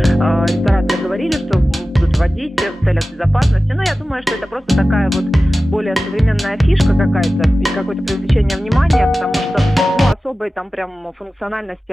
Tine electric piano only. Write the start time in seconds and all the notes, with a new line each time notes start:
Already playing: D#4 F#4 C5 D#5 F5
0.04 F#3 A#3 C#4
4.69 F#3 A#3 C#4
6.80 F#3 A#3 C#4
8.93 A#4 F#5
9.78 C#5 A#5